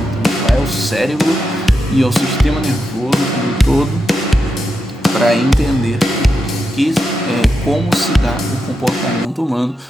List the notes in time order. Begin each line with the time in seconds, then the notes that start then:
0.25 snare, open hi-hat
0.49 kick
0.72 open hi-hat
1.20 snare, open hi-hat
1.68 kick, open hi-hat
2.15 snare, open hi-hat
2.40 kick
2.64 open hi-hat
3.12 snare, open hi-hat
3.61 kick, open hi-hat
4.09 snare, open hi-hat
4.33 kick
4.57 open hi-hat
5.04 snare, open hi-hat
5.52 kick, open hi-hat
6.01 snare, open hi-hat
6.25 kick
6.49 open hi-hat
6.96 snare, open hi-hat
7.44 kick, open hi-hat
7.92 snare, open hi-hat
8.15 kick
8.39 open hi-hat
8.87 snare, open hi-hat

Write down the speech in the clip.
Então a gente vai ao cérebro e ao sistema nervoso como um todo para entender o que é como se dá o comportamento humano